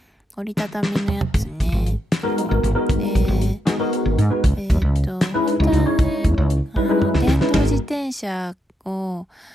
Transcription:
0.57 snare
0.83 snare
0.96 snare
1.08 mid tom
1.21 mid tom
1.34 G#1, kick, closed hi-hat
1.47 muted fretless electric bass stroke
1.60 B1, kick, closed hi-hat
1.72 G#1
1.86 closed hi-hat
2.12 snare, closed hi-hat
2.23 G#3 B3 D#4 F#4 A#4
2.38 closed hi-hat
2.49 G#1 G#3 B3 D#4 F#4 A#4
2.63 G#1, closed hi-hat
2.75 G#3 B3 D#4 F#4 A#4
2.89 G#1, kick, closed hi-hat
3.02 muted fretless electric bass stroke
3.15 B1, kick, closed hi-hat
3.28 G#1
3.41 closed hi-hat
3.65 G#3 B3 D#4 F#4 G#4, snare, closed hi-hat
3.79 G#3 B3 D#4 F#4 A#4
3.93 closed hi-hat
4.06 G#1
4.18 G#2, closed hi-hat
4.30 G#3 B3 D#4 F#4 B4
4.44 C#2, kick, closed hi-hat
4.58 muted fretless electric bass stroke
4.70 E2, kick, closed hi-hat
4.82 C#2
4.96 closed hi-hat
5.21 snare, closed hi-hat
5.34 G#3 C#4 D#4 E4 B4
5.47 closed hi-hat
5.59 C#2 G#3 C#4 D#4 E4 F#4
5.72 C#2, closed hi-hat
5.86 G#3 C#4 D#4 E4 C#5
5.99 C#2, kick, closed hi-hat
6.12 muted fretless electric bass stroke
6.24 E2, kick, closed hi-hat
6.38 C#2
6.50 closed hi-hat
6.76 G#3 C#4 D#4 E4 B4, kick
6.89 G#3 C#4 D#4 E4 B4
7.02 mid tom
7.14 C#2, snare
7.27 C#2, snare
7.40 G#3 C#4 D#4 E4 B4, snare
7.53 G#1 G#3 B3 D#4 F#4 A#4, snare, floor tom, ride bell

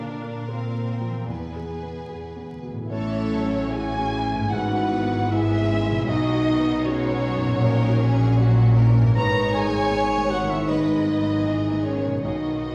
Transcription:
Already playing: A#2 A#3 C4 D4 A#4 D5 F5
0.10 A#4
0.23 A#3
0.49 C4 A#4 F5
0.75 A#3
0.91 G5
1.01 F3
1.11 E3
1.15 B3
1.20 G#4
1.24 E2 D5
1.29 E2 B3 G#4 B4 G#5
1.56 G#4
1.83 B3
2.09 E2 G#4
2.36 B3
2.50 D2
2.63 B2
2.72 A2
2.77 C#4
2.81 E4
2.86 E5
2.90 A1 A2 E3 C#4 E4 A4 C#5
3.17 E4
3.31 F#3
3.46 C#4
3.73 E3 C#4 E4 F#4 G#4 G#5
3.99 C#4
4.13 E4
4.27 E3
4.35 G#2
4.39 B3
4.43 E4
4.48 C#4 E5
4.52 G#1 G#2 E3 F#4 B4 F#5
4.78 E4
4.92 B3
5.04 B3
5.29 G#3 B3 E4 G#4 E5
5.56 B3
5.69 C#4
5.82 G#3
5.91 B2
5.96 B3
6.00 F#4
6.05 B1 B2 F#3 F#4 C#5
6.09 D#4 D#5
6.33 F#4
6.47 D#3
6.60 B3
6.85 G#3 C#4 F#4 C#5
7.11 B3
7.25 F#3
7.36 F#2
7.45 A#2
7.49 C#4
7.54 F#4
7.62 A#1 A#2 D#4 A#4
7.88 F#4
8.01 C#4 G#4
8.13 C#4
8.38 F#3 C#4 F#4
8.64 C#4
8.77 E3 A#4
8.90 A#2
8.99 G#2
9.04 G#3
9.08 D#4
9.12 G#2 B4 C#5 A#5
9.16 G#1 G#2 D#3 D#4
9.42 D#4
9.55 G#4 G#5
9.68 G#3
9.93 D#3 B3 D#4
10.18 G#3
10.31 F#4 F#5
10.43 D#3
10.49 E4 E5
10.68 G#3 B3 D#4 B4 D#5
10.96 D#4
11.08 F#3
11.22 G#3
11.46 E3 D#4 G#4
11.72 G#3
11.84 D#3 C#4 C#5
11.98 D#3
12.06 B2
12.11 F#3
12.15 D#4
12.20 C#5 D#5
12.24 B1 B2 D#3 D#4 F#4 D#5
12.51 D#4

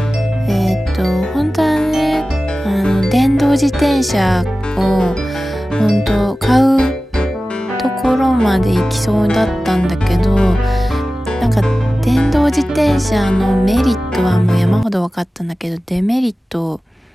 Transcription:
Already playing: A1 D3 D4 A4 D5
0.14 C5 E5
0.32 C3 C4 C5
0.49 E3 E4 G4 D5 F#5
0.68 C5 E5
0.85 D2 D3 E3 D4 B4 D5
1.05 A4 C5
1.22 C3 F#3 F#4 A4
1.39 G1
1.58 G3 G4 A4
1.76 D3
1.93 D3 D4 D5 E5 G5
2.12 B2 G3 G4 A4
2.29 D2 D3 D4 C5 D5 E5
2.48 E3 A4 D5
2.66 F#3 F#4 A4
2.83 A1 D3 D4 D5
3.02 A4 C5
3.20 C3 C4 C5
3.37 E3 E4 G4
3.72 D2 D3 E3 D4 G4 B4 D5
3.91 F#4 A4
4.08 A1 C3 F#3 F#4 A4 C5
4.26 G1
4.45 G3 G4 A4
4.63 D3
4.81 D3 D4 G4 B4 D5
4.99 B2 G3 G4 A4
5.16 D2 D3 D4 A4 D5
5.34 E3
5.53 F#3 F#4 A4
5.70 A1 D3 D4 D5
5.89 C5 E5
6.06 A1 E3 E4 G4 A4 C5
6.41 A1 E3 E4 G4 A4 C5
6.78 D2 D3 C4 D4 F#4 A4 C5 D5
7.13 D2 F#2 D3 F#3 C4 D4 F#4 A4 C5 D5
7.33 A2 A3
7.50 G3
7.68 B2 G3 B3 G4 G5
8.03 D2 C3 D3 C4 D4 D5 D6
8.39 B2 F#3 A3 B3 A4 A5
8.56 A1 A2 A3
8.75 A2 D3 A3 C4 C5 C6
8.93 A2 C3 A3 C4 C5
9.12 E3 E4
9.29 E3 G3 G4 G5
9.46 D2 F#3 F#4 F#5
9.65 F#3
9.83 D3 D4 D5
10.00 G1 F#2 F#3 A3
10.19 A2 A3 A4 A5
10.36 G3
10.54 B2 G3 B3 G4 G5
10.89 D2 C3 D3 C4 D4 D5 D6
11.26 B2 F#3 A3 B3 A4 A5
11.43 A1 A2 A3
11.62 A2 D3 A3 C4 C5 C6
11.80 A2 C3 A3 C4 C5
11.98 E3 E4
12.16 E3 G3 G4 G5
12.32 D2 F#3 F#4 F#5
12.52 F#3
12.69 D3 D4 D5
12.86 G1 F#2 F#3 A3
13.05 A2 A3 A4 A5
13.22 G3
13.40 B2 G3 B3 G4 G5
13.75 D2 C3 D3 C4 D4 D5 D6
14.12 B2 F#3 A3 B3 A4 A5
14.30 A1 A2 A3
14.48 A2 D3 A3 C4 C5 C6
14.65 A2 C3 A3 C4 C5

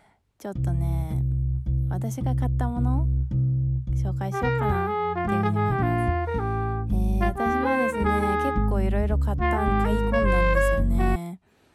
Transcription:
0.55 C2
1.10 C2
1.66 C2
2.21 C2
2.76 C2
3.31 C2
3.87 C2
4.33 G4
4.42 C2 A#4
4.60 G#4
4.69 F2 G4
4.87 G#4
5.15 F4
5.25 G#2 G4
5.43 G#4
5.56 G#4
5.68 B1 G4
5.78 A#1
5.83 F4
6.07 E2
6.27 A#4
6.34 A1
6.39 G4
6.90 G#1
7.21 F4
7.34 G4, muted upright bass stroke
7.46 D#2
7.65 C5
7.93 A#4
8.00 D#2
8.04 G#4
8.20 G#4
8.56 G#1
8.99 D2
9.10 C#2
9.38 D2 F4
9.57 G4
9.66 G#1
9.85 A#4
10.12 C#5
10.22 G1 C5
10.55 C#5
10.77 F#1
10.99 F#4

